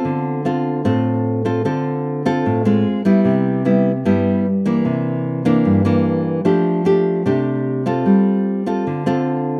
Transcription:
\new Staff \with { instrumentName = "Nylon-string guitar" } { \time 4/4 \key c \major \tempo 4 = 150 << { <c' f' a'>4 <c' f' a'>4 <c' f' a'>4. <c' f' a'>8 | <c' f' a'>4. <c' f' a'>4 <aes c' f'>4 <g b e'>8~ | <g b e'>4 <g b e'>8 r8 <g b e'>4 r8 <e bes d'>8~ | <e bes d'>4. <e bes d'>4 <e bes d'>4. |
<a d' g'>4 <a d' g'>4 <a d' g'>4. <c' f' a'>8~ | <c' f' a'>4. <c' f' a'>4 <c' f' a'>4. | } \\ { d2 a,2 | d2 a,4 r4 | c2 g,2 | c2 g,2 |
f2 c2 | g2 d2 | } >> }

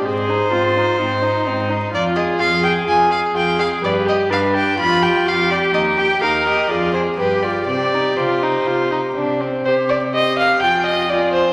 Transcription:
<<
  \new Staff \with { instrumentName = "Violin" } { \time 4/4 \key c \minor \tempo 4 = 125 c''1 | d''8 ees''8 f''8 g''8 aes''8 f''8 g''8 f''8 | d''8 ees''8 f''8 g''8 b''8 g''8 f''8 d''8 | ees''8 g''8 f''8 ees''8 d''8 c''8 b'8 d''8 |
d''4 c''2~ c''8 r8 | c''4 c''8 bes'8 aes'4 aes'4 | }
  \new Staff \with { instrumentName = "Viola" } { \time 4/4 \key c \minor aes'4 f'4 ees'2 | f'4 aes'2. | g'4 d'4 f'4 g'4~ | g'4 bes'4 aes'4 g'4 |
g'2.~ g'8 r8 | g'4 g'4 f'4 f'4 | }
  \new Staff \with { instrumentName = "Violin" } { \time 4/4 \key c \minor c'8 ees'8 c'8 ees'8 c'8 ees'8 c'8 ees'8 | f'8 aes'8 f'8 aes'8 f'8 aes'8 f'8 aes'8 | b'8 g'8 b'8 g'8 f'8 g'8 f'8 g'8 | ees'8 g'8 ees'8 g'8 f'8 aes'8 g'8 f'8 |
c'8 ees'8 f'8 ees'8 f'8 ees'8 d'8 c'8 | c''8 d''8 ees''8 f''8 g''8 ees''8 d''8 c''8 | }
  \new Staff \with { instrumentName = "Cello" } { \clef bass \time 4/4 \key c \minor aes,4 aes,4 aes,4 aes,4 | f,4 f,4 f,4 f,4 | g,4 g,4 f,4 f,4 | ees,4 ees,4 f,4 g,4 |
c4 c4 c4 c4 | c2 f,2 | }
>>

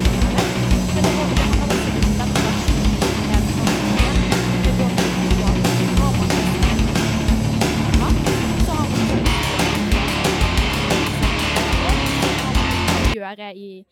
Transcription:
<<
  \new Staff \with { instrumentName = "Distorted electric guitar" } { \clef bass \time 4/4 \tempo 4 = 183 <b, fis>16 <b, fis>16 <b, fis>16 <b, fis>16 <b, fis>8 <b, fis>16 <b, fis>16 <b, fis>8 <b, fis>16 <b, fis>16 <b, fis>16 <b, fis>16 <b, fis>16 <b, fis>16 | <cis, gis, cis>16 <cis, gis,>16 <cis, gis,>16 <cis, gis,>16 <cis, gis,>8 <cis, gis,>16 <cis, gis,>16 <cis, gis,>8 <cis, gis,>16 <cis, gis,>16 <cis, gis,>16 <cis, gis,>16 <cis, gis,>16 <cis, gis,>16 | <cis, gis,>16 <cis, gis,>16 <cis, gis,>16 <cis, gis,>16 <cis, gis,>8 <cis, gis,>16 <cis, gis,>16 <cis, gis,>8 <cis, gis,>16 <cis, gis,>16 <cis, gis,>16 <cis, gis,>16 <cis, gis,>16 <cis, gis,>16 | <b, fis b>16 <b, fis>16 <b, fis>16 <b, fis>16 <b, fis>8 <b, fis>16 <b, fis>16 <b, fis>8 <b, fis>16 <b, fis>16 <b, fis>16 <b, fis>16 <b, fis>16 <b, fis>16 |
<b, fis>16 <b, fis>16 <b, fis>16 <b, fis>16 <b, fis>8 <b, fis>16 <b, fis>16 <b, fis>8 <b, fis>16 <b, fis>16 <b, fis>16 <b, fis>16 <b, fis>16 <b, fis>16 | <d, a, d>16 <d, a,>16 <d, a,>16 <d, a,>16 <d, a,>8 <d, a,>16 <d, a,>16 <d, a,>8 <d, a,>16 <d, a,>16 <d, a,>16 <d, a,>16 <d, a,>16 <d, a,>16 | <d, a,>16 <d, a,>16 <d, a,>16 <d, a,>16 <d, a,>8 <d, a,>16 <d, a,>16 <d, a,>8 <d, a,>16 <d, a,>16 <d, a,>16 <d, a,>16 <d, a,>16 <d, a,>16 | <cis, gis, cis>4 <d, a, d>8 <cis, gis,>8 <cis, gis, cis>8 <d, a, d>4 <eis, bis, eis>8 |
<cis, gis, cis>4 <d, a, d>8 <cis, gis,>8 <cis, gis, cis>8 <d, a, d>4 <eis, bis, eis>8 | <cis, gis, cis>4 <d, a, d>8 <cis, gis,>8 <f, c f>4. <d, a, d>8 | }
  \new Staff \with { instrumentName = "Picked electric bass" } { \clef bass \time 4/4 b,,8 b,,8 b,,8 b,,8 b,,8 eis,,8 bis,,4 | cis,,8 cis,,8 cis,,8 cis,,8 cis,,4 cis,,8 cis,,8 | cis,,8 cis,,8 cis,,8 cis,,8 cis,,8 fis,,8 b,,4 | b,,8 b,,8 b,,8 b,,8 b,,4 b,,8 b,,8 |
b,,8 b,,8 b,,8 b,,8 b,,8 eis,,8 cis,,4 | d,,8 d,,8 d,,8 d,,8 d,,4 d,,8 d,,8 | d,,8 d,,8 d,,8 d,,8 d,,8 fis,,8 b,,4 | cis,,4 d,,8 cis,,8 cis,,8 d,,4 eis,,8 |
cis,,4 d,,8 cis,,8 cis,,8 d,,4 eis,,8 | cis,,4 d,,8 cis,,8 f,,4. d,,8 | }
  \new DrumStaff \with { instrumentName = "Drums" } \drummode { \time 4/4 <hho bd>8 bd8 <hho sn>4 <hho bd>4 <hho sn>4 | <hho bd>8 bd8 <hho sn>4 <hho bd>4 <hho sn>4 | <hho bd>8 bd8 <hho sn>4 <hho bd>4 <hho sn>8 sn8 | <cymc bd>8 bd8 <hho sn>4 <hho bd>4 <hho sn>8. sn16 |
<hho bd>8 bd8 <hho sn>4 <hho bd>4 <hho sn>4 | <hho bd>8 bd8 <hho sn>4 <hho bd>4 <hho sn>4 | <hho bd>8 bd8 <hho sn>4 <hho bd>4 sn8 tomfh8 | <bd cymr>8 cymr8 <cymr sn>8 cymr8 <bd cymr>8 cymr8 <cymr sn>8 <bd cymr>8 |
<bd cymr>8 cymr8 <cymr sn>8 cymr8 <bd cymr>8 cymr8 <cymr sn>8 <bd cymr>8 | <bd cymr>8 cymr8 <cymr sn>8 cymr8 <bd cymr>8 cymr8 <cymr sn>8 <bd cymr>8 | }
>>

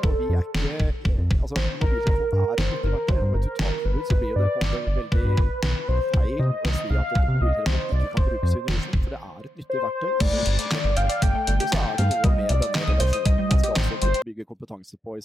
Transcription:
<<
  \new Staff \with { instrumentName = "Soft synth lead" } { \time 4/4 \key g \minor \tempo 4 = 118 a'4 r2 c''8 bes'8~ | bes'8 bes'8 c''8 bes'8 c''8 bes'4 b'8~ | b'8 d''4 d''8 b'4 b'8 c''8~ | c''8 ees''4 f''4 ees''8 c''8 d''8 |
c''4 r2 c''8 c''8 | d''8 d''4 f''8 g''4. f''8 | ees''8 d''8 ees''8 c''8 ees''4 c''8 c''8 | }
  \new Staff \with { instrumentName = "Synth pluck" } { \time 4/4 \key g \minor r1 | r1 | r1 | r1 |
r1 | a16 a16 r8. d''16 g''16 d''16 a16 a16 a16 g'16 a'16 r16 a16 r16 | g16 g16 r8. ees'''16 g'''16 ees'''16 g16 g16 g16 g'16 g''16 r16 g16 r16 | }
  \new Staff \with { instrumentName = "Analog synth bass" } { \clef bass \time 4/4 \key g \minor f,,16 r16 f,16 r16 f,,16 r16 f,,16 r16 f,,16 f,16 f,,16 r16 a,,16 r16 a,,16 r16 | g,,16 r16 g,16 r16 g,,16 r16 g,,16 r16 g,,16 g,16 g,,16 r16 g,,16 r16 g,,16 r16 | g,,16 r16 g,16 r16 g,,16 r16 g,,16 r16 g,,16 g,16 g,,16 r16 b,,16 r16 b,,16 r16 | c,16 r16 c16 r16 c,16 r16 c,16 r16 c,16 c16 c,16 r16 c,16 r16 c,16 r16 |
f,,16 r16 f,16 r16 f,,16 r16 f,,16 r2 r16 | g,,16 r16 g,,16 r8 g,,16 g,,16 r16 g,,16 r16 g,,16 r16 g,,16 r16 g,16 r16 | c,16 r16 c,16 r8 c,16 c,16 r16 c,16 r16 c,16 r16 a,,16 r16 g,,16 r16 | }
  \new DrumStaff \with { instrumentName = "Drums" } \drummode { \time 4/4 bd4 sn8 bd8 bd8 bd8 sn8 bd8 | bd4 sn4 bd4 sn4 | bd4 sn4 bd8 bd8 sn4 | bd4 sn4 bd4 sn4 |
bd4 sn8 bd8 r4 r4 | <cymc hh bd>8 hh16 hh16 <hc hh sn>8 hh16 hh16 <hh bd>8 hh16 hh16 <hc hh sn>8 hh16 hh16 | <hh bd>8 hh16 hh16 <hc hh sn>8 hh16 hh16 <hh bd>8 <hh bd>16 hh16 <hc hh sn>8 hh16 hh16 | }
>>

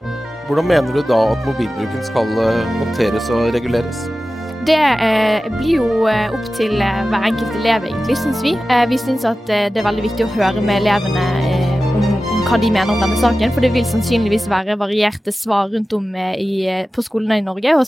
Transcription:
<<
  \new Staff \with { instrumentName = "Violin section" } { \time 6/8 \key bes \major \tempo 4. = 99 f''4. g''4.~ | g''2. | f''4. f''4. | f''4. f''4 r8 |
r8 f''4 f''8 f''4 | r8 f''4 f''8 f''4 | f''4. f''4. | f''2~ f''8 r8 |
c'''8 bes''8 bes''16 c'''16 d'''8 b''8 c'''16 d'''16 | ees'''8 c'''8 bes''16 a''16 g''8 a''8 bes''8 | c'''8 bes''8 bes''16 c'''16 d'''4 bes''8 | f''2~ f''8 r8 | }
  \new Staff \with { instrumentName = "Oboe" } { \time 6/8 \key bes \major c''8 bes'8 bes'16 c''16 d''8 b'8 c''16 d''16 | ees''8 c''8 bes'16 a'16 g'4. | c''8 bes'8 bes'16 c''16 d''4 bes'8 | f'2~ f'8 r8 |
f''8 d''8 d''16 ees''16 f''8 d''8 ees''8 | d''8 c''8 c''16 d''16 ees''8 c''8 ees''8 | c''8 bes'8 bes'16 c''16 d''8 c''8 a'8 | bes'4. r4. |
r2. | r2. | r2. | r2. | }
  \new Staff \with { instrumentName = "Violin section" } { \time 6/8 \key bes \major << { bes16 d'16 f'16 d'16 bes16 d'16 g16 b16 d'16 f'16 d'16 b16 | g16 c'16 ees'16 c'16 g16 c'16 ees'16 c'16 g16 c'16 ees'16 c'16 | f'4. f'8. ees'8. | d'4. c'4 r8 |
r8 d'4 f'8 f'4 | r8 f'4 f'8 f'4 | f'4. ees'4. | d'2~ d'8 r8 |
d''8 f''8 d''8 d''8 b'8 d''8 | c''8 ees''8 c''8 ees''8 c''8 ees''8 | c''4. f''8. ees''8. | d''4. d''8 c''8 c''16 d''16 | } \\ { r2. | r2. | r2. | r2. |
r2. | r2. | r2. | r2. |
d''8 bes'8 d''8 b'8 g'8 b'8 | ees'8 g'8 ees'8 g'8 ees'8 g'8 | a'4. bes'4. | bes'4. r4. | } >> }
  \new Staff \with { instrumentName = "Viola section" } { \time 6/8 \key bes \major d'2. | c'2. | a4. bes4. | bes4. a4 r8 |
r8 bes4 a8 a4 | r8 bes4 a8 a4 | bes4. a4. | bes2~ bes8 r8 |
<d f'>8 <f d'>8 <d f'>8 <f f'>8 <g d'>8 <f f'>8 | <ees ees'>8 <g c'>8 <ees ees'>8 <g c'>8 <ees ees'>8 <g c'>8 | <f f'>4. <f f'>4. | <f f'>4. <f f'>4 r8 | }
  \new Staff \with { instrumentName = "Cello section" } { \clef bass \time 6/8 \key bes \major bes,4. b,4. | c4. g,4. | f,4. d,4. | f,2~ f,8 r8 |
bes,4. f,4. | bes,4. c4. | d4. f,4. | bes,2~ bes,8 r8 |
bes,4. b,4. | c2. | f,4. d,4. | f,2~ f,8 r8 | }
  \new Staff \with { instrumentName = "Double bass section" } { \clef bass \time 6/8 \key bes \major bes,,4 r8 b,,4 r8 | c,4 r2 | f,,4 r8 d,4 r8 | f,,4 r2 |
bes,,4 r8 f,,4 r8 | bes,,4 r8 c,4 r8 | d,4 r8 f,,4 r8 | bes,,4 r2 |
bes,,4. b,,4. | c,2. | f,,4. d,4. | f,,2~ f,,8 r8 | }
>>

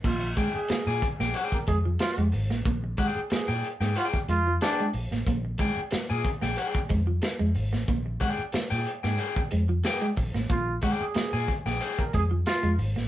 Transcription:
<<
  \new Staff \with { instrumentName = "Clean electric guitar" } { \time 4/4 \key bes \mixolydian \tempo 4 = 92 r8 <aes' d'' g''>16 r8 <aes' d'' aes''>16 r16 <aes' d'' g''>16 <aes' d'' g''>16 r4. r16 | r8 <aes' d'' g''>16 r8 <aes' d'' g''>16 r16 <aes' d'' g''>16 <aes' d'' g''>16 r8. <aes' d'' g''>16 r8. | r8 <aes' d'' g''>16 r8 <aes' d'' aes''>16 r16 <aes' d'' g''>16 <aes' d'' g''>16 r4. r16 | r8 <aes' d'' g''>16 r8 <aes' d'' g''>16 r16 <aes' d'' g''>16 <aes' d'' g''>16 r8. <aes' d'' g''>16 r8. |
r8 <aes' d'' g''>16 r8 <aes' d'' aes''>16 r16 <aes' d'' g''>16 <aes' d'' g''>16 r4. r16 | }
  \new Staff \with { instrumentName = "Trombone" } { \time 4/4 \key bes \mixolydian f'8 r16 aes'8. r8. bes'16 aes'16 r16 f'8 r8 | r8. aes'16 aes'8 r8 f'16 r16 f'8 d'8 r8 | r1 | r1 |
f'8 r16 aes'8. r8. bes'16 aes'16 r16 f'8 r8 | }
  \new Staff \with { instrumentName = "Clean electric guitar" } { \time 4/4 \key bes \mixolydian bes16 r16 aes16 r16 bes16 r8 bes16 r8 aes16 f16 r16 aes16 r16 bes16 | bes16 r16 aes16 r16 bes16 r8 bes16 r8 aes16 f16 r16 aes16 r16 bes16 | bes16 r16 aes16 r16 bes16 r8 bes16 r8 aes16 f16 r16 aes16 r16 bes16 | bes16 r16 aes16 r16 bes16 r8 bes16 r8 aes16 f16 r16 aes16 r16 bes16 |
bes16 r16 aes16 r16 bes16 r8 bes16 r8 aes16 f16 r16 aes16 r16 bes16 | }
  \new Staff \with { instrumentName = "Fingered electric bass" } { \clef bass \time 4/4 \key bes \mixolydian bes,,8 r8. bes,16 r16 bes,,16 r8 f,8 r16 f,16 aes,,16 a,,16 | bes,,8 r8. bes,16 r16 aes,16 r8 f,8 r8 bes,,16 a,,16 | bes,,8 r8. bes,16 r16 bes,,16 r8 f,8 r16 f,16 aes,,16 a,,16 | bes,,8 r8. bes,16 r16 aes,16 r8 f,8 r8 bes,,16 a,,16 |
bes,,8 r8. bes,16 r16 bes,,16 r8 f,8 r16 f,16 aes,,16 a,,16 | }
  \new DrumStaff \with { instrumentName = "Drums" } \drummode { \time 4/4 <cymc bd>8 <hh bd>8 <hh sn>8 <hh bd>16 <hh sn>16 hh16 bd16 <hh bd>8 <hh sn>16 hh16 hho16 sn16 | <hh bd>8 <hh bd>8 <hh sn>8 hh16 <hh sn>16 hh16 bd16 hh8 <hh sn>8 hho16 sn16 | <hh bd>8 <hh bd>8 <hh sn>8 <hh bd>16 <hh sn>16 hh16 bd16 <hh bd>8 <hh sn>8 hho16 sn16 | <hh bd>8 <hh bd>8 <hh sn>8 hh16 <hh sn>16 hh16 bd16 hh8 <hh sn>16 hh16 <hho bd>16 sn16 |
<hh bd>8 <hh bd>8 <hh sn>8 <hh bd>16 sn16 hh16 bd16 <hh bd>8 <hh sn>16 hh16 hho16 sn16 | }
>>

